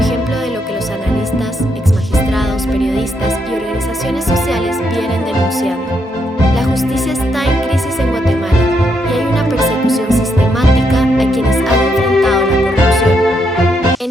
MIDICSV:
0, 0, Header, 1, 11, 480
1, 0, Start_track
1, 0, Key_signature, 0, "major"
1, 0, Tempo, 539568
1, 1901, Time_signature, 4, 2, 24, 8
1, 3332, Tempo, 531444
1, 12550, End_track
2, 0, Start_track
2, 0, Title_t, "Violin section"
2, 0, Program_c, 0, 48
2, 0, Note_on_c, 0, 76, 64
2, 1632, Note_off_c, 0, 76, 0
2, 1904, Note_on_c, 0, 79, 53
2, 2125, Note_off_c, 0, 79, 0
2, 2158, Note_on_c, 0, 79, 40
2, 2229, Note_off_c, 0, 79, 0
2, 2383, Note_on_c, 0, 76, 40
2, 2454, Note_off_c, 0, 76, 0
2, 2623, Note_on_c, 0, 79, 45
2, 2694, Note_off_c, 0, 79, 0
2, 2850, Note_on_c, 0, 79, 60
2, 3075, Note_off_c, 0, 79, 0
2, 3348, Note_on_c, 0, 76, 43
2, 3421, Note_off_c, 0, 76, 0
2, 3580, Note_on_c, 0, 79, 47
2, 3653, Note_off_c, 0, 79, 0
2, 3818, Note_on_c, 0, 81, 58
2, 4039, Note_off_c, 0, 81, 0
2, 4067, Note_on_c, 0, 81, 39
2, 4139, Note_off_c, 0, 81, 0
2, 4315, Note_on_c, 0, 77, 46
2, 4387, Note_off_c, 0, 77, 0
2, 4547, Note_on_c, 0, 81, 47
2, 4619, Note_off_c, 0, 81, 0
2, 4781, Note_on_c, 0, 81, 57
2, 5000, Note_off_c, 0, 81, 0
2, 5269, Note_on_c, 0, 77, 45
2, 5341, Note_off_c, 0, 77, 0
2, 5499, Note_on_c, 0, 81, 49
2, 5571, Note_off_c, 0, 81, 0
2, 5739, Note_on_c, 0, 79, 66
2, 5959, Note_off_c, 0, 79, 0
2, 5977, Note_on_c, 0, 79, 43
2, 6049, Note_off_c, 0, 79, 0
2, 6228, Note_on_c, 0, 76, 45
2, 6300, Note_off_c, 0, 76, 0
2, 6443, Note_on_c, 0, 79, 47
2, 6515, Note_off_c, 0, 79, 0
2, 6675, Note_on_c, 0, 79, 65
2, 6904, Note_off_c, 0, 79, 0
2, 7170, Note_on_c, 0, 76, 46
2, 7242, Note_off_c, 0, 76, 0
2, 7408, Note_on_c, 0, 79, 52
2, 7480, Note_off_c, 0, 79, 0
2, 7651, Note_on_c, 0, 81, 68
2, 7870, Note_off_c, 0, 81, 0
2, 7886, Note_on_c, 0, 81, 49
2, 7958, Note_off_c, 0, 81, 0
2, 8128, Note_on_c, 0, 76, 53
2, 8200, Note_off_c, 0, 76, 0
2, 8358, Note_on_c, 0, 81, 49
2, 8431, Note_off_c, 0, 81, 0
2, 8598, Note_on_c, 0, 81, 77
2, 8821, Note_off_c, 0, 81, 0
2, 9073, Note_on_c, 0, 76, 60
2, 9146, Note_off_c, 0, 76, 0
2, 9323, Note_on_c, 0, 81, 60
2, 9396, Note_off_c, 0, 81, 0
2, 9562, Note_on_c, 0, 79, 88
2, 9779, Note_off_c, 0, 79, 0
2, 9790, Note_on_c, 0, 79, 57
2, 9862, Note_off_c, 0, 79, 0
2, 10043, Note_on_c, 0, 76, 57
2, 10115, Note_off_c, 0, 76, 0
2, 10270, Note_on_c, 0, 79, 63
2, 10342, Note_off_c, 0, 79, 0
2, 10519, Note_on_c, 0, 79, 74
2, 10744, Note_off_c, 0, 79, 0
2, 11011, Note_on_c, 0, 76, 74
2, 11083, Note_off_c, 0, 76, 0
2, 11254, Note_on_c, 0, 79, 77
2, 11326, Note_off_c, 0, 79, 0
2, 11495, Note_on_c, 0, 77, 81
2, 11716, Note_off_c, 0, 77, 0
2, 11726, Note_on_c, 0, 77, 63
2, 11798, Note_off_c, 0, 77, 0
2, 11955, Note_on_c, 0, 72, 60
2, 12027, Note_off_c, 0, 72, 0
2, 12218, Note_on_c, 0, 77, 66
2, 12290, Note_off_c, 0, 77, 0
2, 12450, Note_on_c, 0, 77, 78
2, 12550, Note_off_c, 0, 77, 0
2, 12550, End_track
3, 0, Start_track
3, 0, Title_t, "Violin section"
3, 0, Program_c, 1, 48
3, 0, Note_on_c, 1, 64, 55
3, 0, Note_on_c, 1, 72, 58
3, 1686, Note_off_c, 1, 72, 0
3, 1724, Note_off_c, 1, 64, 0
3, 1910, Note_on_c, 1, 76, 58
3, 2128, Note_off_c, 1, 76, 0
3, 2154, Note_on_c, 1, 76, 44
3, 2225, Note_off_c, 1, 76, 0
3, 2377, Note_on_c, 1, 72, 42
3, 2448, Note_off_c, 1, 72, 0
3, 2625, Note_on_c, 1, 76, 43
3, 2696, Note_off_c, 1, 76, 0
3, 2872, Note_on_c, 1, 76, 51
3, 3087, Note_off_c, 1, 76, 0
3, 3337, Note_on_c, 1, 72, 44
3, 3410, Note_off_c, 1, 72, 0
3, 3575, Note_on_c, 1, 76, 43
3, 3647, Note_off_c, 1, 76, 0
3, 3819, Note_on_c, 1, 77, 54
3, 4039, Note_off_c, 1, 77, 0
3, 4055, Note_on_c, 1, 77, 40
3, 4127, Note_off_c, 1, 77, 0
3, 4301, Note_on_c, 1, 72, 44
3, 4374, Note_off_c, 1, 72, 0
3, 4542, Note_on_c, 1, 77, 45
3, 4615, Note_off_c, 1, 77, 0
3, 4770, Note_on_c, 1, 77, 62
3, 4994, Note_off_c, 1, 77, 0
3, 5255, Note_on_c, 1, 72, 49
3, 5327, Note_off_c, 1, 72, 0
3, 5495, Note_on_c, 1, 77, 46
3, 5567, Note_off_c, 1, 77, 0
3, 5733, Note_on_c, 1, 76, 58
3, 5956, Note_off_c, 1, 76, 0
3, 5974, Note_on_c, 1, 76, 47
3, 6046, Note_off_c, 1, 76, 0
3, 6216, Note_on_c, 1, 72, 44
3, 6288, Note_off_c, 1, 72, 0
3, 6450, Note_on_c, 1, 76, 49
3, 6523, Note_off_c, 1, 76, 0
3, 6692, Note_on_c, 1, 76, 57
3, 6913, Note_off_c, 1, 76, 0
3, 7175, Note_on_c, 1, 72, 48
3, 7247, Note_off_c, 1, 72, 0
3, 7401, Note_on_c, 1, 76, 54
3, 7473, Note_off_c, 1, 76, 0
3, 7641, Note_on_c, 1, 76, 65
3, 7865, Note_off_c, 1, 76, 0
3, 7880, Note_on_c, 1, 76, 50
3, 7952, Note_off_c, 1, 76, 0
3, 8109, Note_on_c, 1, 72, 52
3, 8181, Note_off_c, 1, 72, 0
3, 8360, Note_on_c, 1, 76, 55
3, 8432, Note_off_c, 1, 76, 0
3, 8601, Note_on_c, 1, 76, 67
3, 8823, Note_off_c, 1, 76, 0
3, 9084, Note_on_c, 1, 72, 58
3, 9156, Note_off_c, 1, 72, 0
3, 9321, Note_on_c, 1, 76, 59
3, 9393, Note_off_c, 1, 76, 0
3, 9558, Note_on_c, 1, 76, 74
3, 9783, Note_off_c, 1, 76, 0
3, 9802, Note_on_c, 1, 76, 55
3, 9874, Note_off_c, 1, 76, 0
3, 10044, Note_on_c, 1, 72, 50
3, 10116, Note_off_c, 1, 72, 0
3, 10279, Note_on_c, 1, 76, 64
3, 10352, Note_off_c, 1, 76, 0
3, 10527, Note_on_c, 1, 76, 84
3, 10748, Note_off_c, 1, 76, 0
3, 11010, Note_on_c, 1, 72, 68
3, 11083, Note_off_c, 1, 72, 0
3, 11249, Note_on_c, 1, 76, 70
3, 11321, Note_off_c, 1, 76, 0
3, 11491, Note_on_c, 1, 77, 87
3, 11714, Note_off_c, 1, 77, 0
3, 11741, Note_on_c, 1, 77, 67
3, 11813, Note_off_c, 1, 77, 0
3, 11991, Note_on_c, 1, 72, 55
3, 12063, Note_off_c, 1, 72, 0
3, 12233, Note_on_c, 1, 77, 74
3, 12306, Note_off_c, 1, 77, 0
3, 12464, Note_on_c, 1, 77, 87
3, 12550, Note_off_c, 1, 77, 0
3, 12550, End_track
4, 0, Start_track
4, 0, Title_t, "Viola section"
4, 0, Program_c, 2, 48
4, 0, Note_on_c, 2, 57, 51
4, 0, Note_on_c, 2, 60, 50
4, 200, Note_off_c, 2, 57, 0
4, 201, Note_off_c, 2, 60, 0
4, 220, Note_on_c, 2, 57, 37
4, 221, Note_off_c, 2, 57, 0
4, 221, Note_on_c, 2, 57, 37
4, 292, Note_off_c, 2, 57, 0
4, 707, Note_on_c, 2, 57, 37
4, 710, Note_off_c, 2, 57, 0
4, 710, Note_on_c, 2, 57, 37
4, 781, Note_off_c, 2, 57, 0
4, 945, Note_on_c, 2, 57, 50
4, 949, Note_on_c, 2, 60, 51
4, 1167, Note_off_c, 2, 57, 0
4, 1169, Note_off_c, 2, 60, 0
4, 1186, Note_on_c, 2, 57, 35
4, 1189, Note_off_c, 2, 57, 0
4, 1189, Note_on_c, 2, 57, 34
4, 1260, Note_off_c, 2, 57, 0
4, 1413, Note_on_c, 2, 57, 36
4, 1415, Note_on_c, 2, 52, 34
4, 1484, Note_off_c, 2, 57, 0
4, 1486, Note_off_c, 2, 52, 0
4, 1657, Note_on_c, 2, 57, 36
4, 1728, Note_off_c, 2, 57, 0
4, 1896, Note_on_c, 2, 72, 54
4, 2121, Note_off_c, 2, 72, 0
4, 2133, Note_on_c, 2, 72, 42
4, 2205, Note_off_c, 2, 72, 0
4, 2378, Note_on_c, 2, 72, 42
4, 2449, Note_off_c, 2, 72, 0
4, 2615, Note_on_c, 2, 72, 38
4, 2686, Note_off_c, 2, 72, 0
4, 2856, Note_on_c, 2, 72, 59
4, 3078, Note_off_c, 2, 72, 0
4, 3326, Note_on_c, 2, 72, 46
4, 3398, Note_off_c, 2, 72, 0
4, 3559, Note_on_c, 2, 72, 57
4, 3631, Note_off_c, 2, 72, 0
4, 3811, Note_on_c, 2, 72, 54
4, 4024, Note_off_c, 2, 72, 0
4, 4035, Note_on_c, 2, 72, 44
4, 4107, Note_off_c, 2, 72, 0
4, 4274, Note_on_c, 2, 72, 41
4, 4346, Note_off_c, 2, 72, 0
4, 4517, Note_on_c, 2, 72, 39
4, 4590, Note_off_c, 2, 72, 0
4, 4761, Note_on_c, 2, 72, 59
4, 4989, Note_off_c, 2, 72, 0
4, 5246, Note_on_c, 2, 72, 51
4, 5318, Note_off_c, 2, 72, 0
4, 5480, Note_on_c, 2, 72, 45
4, 5552, Note_off_c, 2, 72, 0
4, 5714, Note_on_c, 2, 72, 62
4, 5946, Note_off_c, 2, 72, 0
4, 5961, Note_on_c, 2, 72, 43
4, 6033, Note_off_c, 2, 72, 0
4, 6211, Note_on_c, 2, 72, 47
4, 6284, Note_off_c, 2, 72, 0
4, 6457, Note_on_c, 2, 72, 52
4, 6529, Note_off_c, 2, 72, 0
4, 6680, Note_on_c, 2, 72, 66
4, 6907, Note_off_c, 2, 72, 0
4, 7162, Note_on_c, 2, 72, 53
4, 7234, Note_off_c, 2, 72, 0
4, 7408, Note_on_c, 2, 72, 53
4, 7480, Note_off_c, 2, 72, 0
4, 7646, Note_on_c, 2, 72, 67
4, 7867, Note_off_c, 2, 72, 0
4, 7891, Note_on_c, 2, 72, 51
4, 7963, Note_off_c, 2, 72, 0
4, 8143, Note_on_c, 2, 72, 46
4, 8215, Note_off_c, 2, 72, 0
4, 8366, Note_on_c, 2, 72, 51
4, 8438, Note_off_c, 2, 72, 0
4, 8597, Note_on_c, 2, 72, 80
4, 8821, Note_off_c, 2, 72, 0
4, 9070, Note_on_c, 2, 72, 57
4, 9142, Note_off_c, 2, 72, 0
4, 9320, Note_on_c, 2, 72, 67
4, 9392, Note_off_c, 2, 72, 0
4, 9566, Note_on_c, 2, 72, 72
4, 9787, Note_off_c, 2, 72, 0
4, 9813, Note_on_c, 2, 72, 53
4, 9885, Note_off_c, 2, 72, 0
4, 10045, Note_on_c, 2, 72, 54
4, 10117, Note_off_c, 2, 72, 0
4, 10281, Note_on_c, 2, 72, 58
4, 10353, Note_off_c, 2, 72, 0
4, 10523, Note_on_c, 2, 72, 86
4, 10746, Note_off_c, 2, 72, 0
4, 11003, Note_on_c, 2, 72, 67
4, 11075, Note_off_c, 2, 72, 0
4, 11249, Note_on_c, 2, 72, 71
4, 11322, Note_off_c, 2, 72, 0
4, 11491, Note_on_c, 2, 72, 85
4, 11714, Note_off_c, 2, 72, 0
4, 11734, Note_on_c, 2, 72, 62
4, 11806, Note_off_c, 2, 72, 0
4, 11975, Note_on_c, 2, 72, 56
4, 12048, Note_off_c, 2, 72, 0
4, 12216, Note_on_c, 2, 72, 58
4, 12288, Note_off_c, 2, 72, 0
4, 12450, Note_on_c, 2, 72, 88
4, 12550, Note_off_c, 2, 72, 0
4, 12550, End_track
5, 0, Start_track
5, 0, Title_t, "String section"
5, 0, Program_c, 3, 48
5, 1903, Note_on_c, 3, 60, 60
5, 1903, Note_on_c, 3, 72, 59
5, 1903, Note_on_c, 3, 76, 59
5, 1907, Note_on_c, 3, 67, 60
5, 3778, Note_off_c, 3, 76, 0
5, 3780, Note_off_c, 3, 67, 0
5, 3808, Note_on_c, 3, 69, 58
5, 3818, Note_on_c, 3, 81, 68
5, 5729, Note_off_c, 3, 69, 0
5, 5731, Note_on_c, 3, 76, 66
5, 5734, Note_off_c, 3, 81, 0
5, 5736, Note_on_c, 3, 67, 62
5, 7610, Note_off_c, 3, 60, 0
5, 7610, Note_off_c, 3, 72, 0
5, 7640, Note_on_c, 3, 60, 76
5, 7645, Note_on_c, 3, 72, 75
5, 7647, Note_off_c, 3, 67, 0
5, 7647, Note_on_c, 3, 69, 71
5, 9560, Note_off_c, 3, 69, 0
5, 9568, Note_on_c, 3, 67, 78
5, 11485, Note_off_c, 3, 76, 0
5, 11489, Note_on_c, 3, 65, 93
5, 11490, Note_off_c, 3, 67, 0
5, 11491, Note_on_c, 3, 77, 87
5, 12550, Note_off_c, 3, 60, 0
5, 12550, Note_off_c, 3, 65, 0
5, 12550, Note_off_c, 3, 72, 0
5, 12550, Note_off_c, 3, 77, 0
5, 12550, End_track
6, 0, Start_track
6, 0, Title_t, "Cello section"
6, 0, Program_c, 4, 48
6, 0, Note_on_c, 4, 52, 51
6, 1632, Note_off_c, 4, 52, 0
6, 1902, Note_on_c, 4, 60, 77
6, 2823, Note_off_c, 4, 60, 0
6, 2859, Note_on_c, 4, 64, 68
6, 3807, Note_on_c, 4, 65, 77
6, 3814, Note_off_c, 4, 64, 0
6, 4281, Note_off_c, 4, 65, 0
6, 4296, Note_on_c, 4, 64, 69
6, 4655, Note_off_c, 4, 64, 0
6, 4655, Note_on_c, 4, 62, 65
6, 4771, Note_on_c, 4, 60, 74
6, 4774, Note_off_c, 4, 62, 0
6, 5249, Note_on_c, 4, 57, 64
6, 5250, Note_off_c, 4, 60, 0
6, 5730, Note_off_c, 4, 57, 0
6, 5737, Note_on_c, 4, 60, 85
6, 6673, Note_off_c, 4, 60, 0
6, 6689, Note_on_c, 4, 64, 77
6, 7643, Note_on_c, 4, 65, 89
6, 7645, Note_off_c, 4, 64, 0
6, 8111, Note_off_c, 4, 65, 0
6, 8120, Note_on_c, 4, 64, 80
6, 8479, Note_off_c, 4, 64, 0
6, 8485, Note_on_c, 4, 62, 80
6, 8595, Note_on_c, 4, 60, 87
6, 8602, Note_off_c, 4, 62, 0
6, 9066, Note_off_c, 4, 60, 0
6, 9073, Note_on_c, 4, 57, 81
6, 9550, Note_on_c, 4, 60, 98
6, 9557, Note_off_c, 4, 57, 0
6, 10261, Note_off_c, 4, 60, 0
6, 10275, Note_on_c, 4, 64, 95
6, 10513, Note_off_c, 4, 64, 0
6, 10515, Note_on_c, 4, 67, 113
6, 11476, Note_on_c, 4, 69, 113
6, 11483, Note_off_c, 4, 67, 0
6, 12193, Note_off_c, 4, 69, 0
6, 12213, Note_on_c, 4, 65, 105
6, 12446, Note_on_c, 4, 60, 108
6, 12454, Note_off_c, 4, 65, 0
6, 12550, Note_off_c, 4, 60, 0
6, 12550, End_track
7, 0, Start_track
7, 0, Title_t, "French horn section"
7, 0, Program_c, 5, 60
7, 0, Note_on_c, 5, 57, 52
7, 0, Note_on_c, 5, 60, 65
7, 1619, Note_off_c, 5, 60, 0
7, 1632, Note_off_c, 5, 57, 0
7, 1905, Note_on_c, 5, 60, 64
7, 2824, Note_off_c, 5, 60, 0
7, 2868, Note_on_c, 5, 64, 65
7, 3803, Note_on_c, 5, 65, 66
7, 3818, Note_off_c, 5, 64, 0
7, 4278, Note_off_c, 5, 65, 0
7, 4289, Note_on_c, 5, 64, 58
7, 4644, Note_off_c, 5, 64, 0
7, 4665, Note_on_c, 5, 62, 58
7, 4775, Note_on_c, 5, 60, 61
7, 4777, Note_off_c, 5, 62, 0
7, 5253, Note_off_c, 5, 60, 0
7, 5254, Note_on_c, 5, 57, 62
7, 5714, Note_on_c, 5, 60, 72
7, 5733, Note_off_c, 5, 57, 0
7, 6662, Note_off_c, 5, 60, 0
7, 6678, Note_on_c, 5, 64, 74
7, 7639, Note_off_c, 5, 64, 0
7, 7656, Note_on_c, 5, 65, 82
7, 8118, Note_off_c, 5, 65, 0
7, 8135, Note_on_c, 5, 64, 77
7, 8471, Note_on_c, 5, 62, 70
7, 8487, Note_off_c, 5, 64, 0
7, 8595, Note_off_c, 5, 62, 0
7, 8609, Note_on_c, 5, 60, 79
7, 8921, Note_off_c, 5, 60, 0
7, 9063, Note_on_c, 5, 57, 77
7, 9542, Note_off_c, 5, 57, 0
7, 9561, Note_on_c, 5, 60, 90
7, 10281, Note_off_c, 5, 60, 0
7, 10294, Note_on_c, 5, 64, 83
7, 10525, Note_on_c, 5, 67, 100
7, 10528, Note_off_c, 5, 64, 0
7, 11487, Note_off_c, 5, 67, 0
7, 11491, Note_on_c, 5, 69, 98
7, 12201, Note_off_c, 5, 69, 0
7, 12205, Note_on_c, 5, 65, 83
7, 12450, Note_off_c, 5, 65, 0
7, 12454, Note_on_c, 5, 60, 87
7, 12550, Note_off_c, 5, 60, 0
7, 12550, End_track
8, 0, Start_track
8, 0, Title_t, "Timpani"
8, 0, Program_c, 6, 47
8, 5737, Note_on_c, 6, 48, 75
8, 6418, Note_off_c, 6, 48, 0
8, 9571, Note_on_c, 6, 48, 77
8, 10250, Note_off_c, 6, 48, 0
8, 12550, End_track
9, 0, Start_track
9, 0, Title_t, "Double bass section"
9, 0, Program_c, 7, 48
9, 222, Note_on_c, 7, 33, 41
9, 293, Note_off_c, 7, 33, 0
9, 712, Note_on_c, 7, 33, 41
9, 784, Note_off_c, 7, 33, 0
9, 945, Note_on_c, 7, 33, 48
9, 1016, Note_off_c, 7, 33, 0
9, 1191, Note_on_c, 7, 33, 36
9, 1262, Note_off_c, 7, 33, 0
9, 1429, Note_on_c, 7, 33, 36
9, 1500, Note_off_c, 7, 33, 0
9, 1664, Note_on_c, 7, 33, 36
9, 1735, Note_off_c, 7, 33, 0
9, 1901, Note_on_c, 7, 36, 60
9, 1973, Note_off_c, 7, 36, 0
9, 2143, Note_on_c, 7, 36, 43
9, 2214, Note_off_c, 7, 36, 0
9, 2379, Note_on_c, 7, 36, 41
9, 2450, Note_off_c, 7, 36, 0
9, 2624, Note_on_c, 7, 36, 46
9, 2695, Note_off_c, 7, 36, 0
9, 2858, Note_on_c, 7, 36, 53
9, 2929, Note_off_c, 7, 36, 0
9, 3341, Note_on_c, 7, 36, 44
9, 3413, Note_off_c, 7, 36, 0
9, 3574, Note_on_c, 7, 36, 44
9, 3646, Note_off_c, 7, 36, 0
9, 3809, Note_on_c, 7, 41, 64
9, 3881, Note_off_c, 7, 41, 0
9, 4057, Note_on_c, 7, 41, 45
9, 4129, Note_off_c, 7, 41, 0
9, 4292, Note_on_c, 7, 41, 44
9, 4364, Note_off_c, 7, 41, 0
9, 4538, Note_on_c, 7, 41, 51
9, 4611, Note_off_c, 7, 41, 0
9, 4776, Note_on_c, 7, 41, 56
9, 4849, Note_off_c, 7, 41, 0
9, 5259, Note_on_c, 7, 41, 44
9, 5331, Note_off_c, 7, 41, 0
9, 5493, Note_on_c, 7, 41, 42
9, 5566, Note_off_c, 7, 41, 0
9, 5733, Note_on_c, 7, 36, 64
9, 5805, Note_off_c, 7, 36, 0
9, 5975, Note_on_c, 7, 36, 50
9, 6047, Note_off_c, 7, 36, 0
9, 6213, Note_on_c, 7, 36, 45
9, 6285, Note_off_c, 7, 36, 0
9, 6448, Note_on_c, 7, 36, 52
9, 6521, Note_off_c, 7, 36, 0
9, 6684, Note_on_c, 7, 36, 65
9, 6756, Note_off_c, 7, 36, 0
9, 7164, Note_on_c, 7, 36, 53
9, 7236, Note_off_c, 7, 36, 0
9, 7404, Note_on_c, 7, 36, 49
9, 7476, Note_off_c, 7, 36, 0
9, 7644, Note_on_c, 7, 33, 70
9, 7716, Note_off_c, 7, 33, 0
9, 7884, Note_on_c, 7, 33, 54
9, 7956, Note_off_c, 7, 33, 0
9, 8124, Note_on_c, 7, 33, 54
9, 8196, Note_off_c, 7, 33, 0
9, 8356, Note_on_c, 7, 33, 61
9, 8428, Note_off_c, 7, 33, 0
9, 8597, Note_on_c, 7, 33, 70
9, 8669, Note_off_c, 7, 33, 0
9, 9076, Note_on_c, 7, 33, 59
9, 9149, Note_off_c, 7, 33, 0
9, 9318, Note_on_c, 7, 33, 56
9, 9390, Note_off_c, 7, 33, 0
9, 9556, Note_on_c, 7, 36, 76
9, 9628, Note_off_c, 7, 36, 0
9, 9797, Note_on_c, 7, 36, 61
9, 9869, Note_off_c, 7, 36, 0
9, 10043, Note_on_c, 7, 36, 55
9, 10115, Note_off_c, 7, 36, 0
9, 10281, Note_on_c, 7, 36, 66
9, 10354, Note_off_c, 7, 36, 0
9, 10523, Note_on_c, 7, 36, 82
9, 10595, Note_off_c, 7, 36, 0
9, 11011, Note_on_c, 7, 36, 63
9, 11083, Note_off_c, 7, 36, 0
9, 11248, Note_on_c, 7, 36, 65
9, 11320, Note_off_c, 7, 36, 0
9, 11492, Note_on_c, 7, 41, 88
9, 11564, Note_off_c, 7, 41, 0
9, 11729, Note_on_c, 7, 41, 69
9, 11801, Note_off_c, 7, 41, 0
9, 11970, Note_on_c, 7, 41, 57
9, 12042, Note_off_c, 7, 41, 0
9, 12210, Note_on_c, 7, 41, 70
9, 12282, Note_off_c, 7, 41, 0
9, 12444, Note_on_c, 7, 41, 85
9, 12517, Note_off_c, 7, 41, 0
9, 12550, End_track
10, 0, Start_track
10, 0, Title_t, "Impact"
10, 0, Program_c, 8, 103
10, 1905, Note_on_c, 8, 60, 56
10, 3815, Note_off_c, 8, 60, 0
10, 12550, End_track
11, 0, Start_track
11, 0, Title_t, "Taiko and cinematic ensemble drums"
11, 944, Note_on_c, 9, 41, 65
11, 1033, Note_off_c, 9, 41, 0
11, 1190, Note_on_c, 9, 48, 72
11, 1279, Note_off_c, 9, 48, 0
11, 1425, Note_on_c, 9, 48, 72
11, 1514, Note_off_c, 9, 48, 0
11, 1662, Note_on_c, 9, 43, 74
11, 1750, Note_off_c, 9, 43, 0
11, 1896, Note_on_c, 9, 41, 85
11, 1985, Note_off_c, 9, 41, 0
11, 3807, Note_on_c, 9, 41, 82
11, 3898, Note_off_c, 9, 41, 0
11, 5724, Note_on_c, 9, 41, 88
11, 5815, Note_off_c, 9, 41, 0
11, 5972, Note_on_c, 9, 43, 40
11, 6062, Note_off_c, 9, 43, 0
11, 6926, Note_on_c, 9, 43, 45
11, 7016, Note_off_c, 9, 43, 0
11, 7403, Note_on_c, 9, 43, 45
11, 7493, Note_off_c, 9, 43, 0
11, 7644, Note_on_c, 9, 41, 93
11, 7734, Note_off_c, 9, 41, 0
11, 7885, Note_on_c, 9, 43, 45
11, 7975, Note_off_c, 9, 43, 0
11, 8838, Note_on_c, 9, 48, 84
11, 8928, Note_off_c, 9, 48, 0
11, 9073, Note_on_c, 9, 48, 87
11, 9164, Note_off_c, 9, 48, 0
11, 9311, Note_on_c, 9, 43, 87
11, 9401, Note_off_c, 9, 43, 0
11, 9554, Note_on_c, 9, 41, 90
11, 9644, Note_off_c, 9, 41, 0
11, 9797, Note_on_c, 9, 43, 48
11, 9887, Note_off_c, 9, 43, 0
11, 10764, Note_on_c, 9, 43, 52
11, 10854, Note_off_c, 9, 43, 0
11, 11245, Note_on_c, 9, 43, 50
11, 11335, Note_off_c, 9, 43, 0
11, 11489, Note_on_c, 9, 41, 96
11, 11580, Note_off_c, 9, 41, 0
11, 11732, Note_on_c, 9, 43, 49
11, 11823, Note_off_c, 9, 43, 0
11, 12550, End_track
0, 0, End_of_file